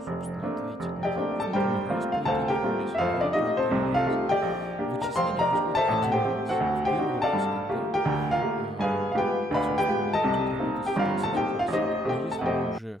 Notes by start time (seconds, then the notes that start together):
Already playing: D5 F5
0.07 F1
0.42 A3 A#3 C4 D4
0.80 F1
1.03 G4 D5 G5
1.16 A3 A#3 C4 D4
1.40 A4 A5
1.53 G2 G3 G4 A#4 C5 G5
1.89 G3 A3 A#3 C4 F4
2.12 F4 F5
2.25 D2 A4 C5 F5 A5
2.48 G4 A#4 G5
2.63 G3 A3 A#3 C4 F4
2.95 F2 E5 F5
3.00 F4 A4 C5
3.21 D4 D5
3.33 A3 D#4 F4 G4 D#5
3.57 C4 A4 C5
3.71 C2 C3
3.94 F4 A4 F5
4.06 A3 D#4 F4 G4
4.29 G4 D5 G5
4.42 A#1
4.79 A#3 D4 G4
5.02 A#4 A#5
5.16 F1 C5 F5 G5 C6
5.39 A#4 D5 A#5
5.52 A#3 D4 G4
5.75 A4 C5 E5 A5
5.88 A1 A2
6.02 F#5
6.12 G4 C5 G5
6.24 A3 C4 G4
6.49 F#4 A4 C5 F#5
6.60 D2
6.85 G4 C5 G5
6.97 C4 D4 D#4 F#4
7.22 A4 D5 F5 A5
7.33 G2 G3
7.69 A3 A#3 F4 G4
7.94 G4 A#4 G5
8.05 D2 D3
8.31 F4 A#4 F5
8.41 A3 A#3 F4 G4
8.79 G2 G#4 B4 F5 G#5
9.12 G#3 B3 F4 G4 F5
9.18 G4 B4 G5
9.51 D2 D3 B5
9.55 B4 D5 F5
9.78 G4 B4 G5
9.87 G#3 B3 F4 G4
10.13 A4 D#5 A5
10.24 C2 C3
10.59 A#3 C4 D#4
10.86 G4 G5
10.96 G1 G2 A#4 F5
11.00 F4
11.23 A4 A5
11.33 A#3 C4 D#4
11.37 G4 G5
11.59 F4 F5
11.68 A1
11.73 D#4 G4 C5 D#5
12.05 A3 C4 G4
12.09 G4 G5
12.32 A4 A5
12.39 F2 A3 F#5
12.45 G4 C5 D#5 G5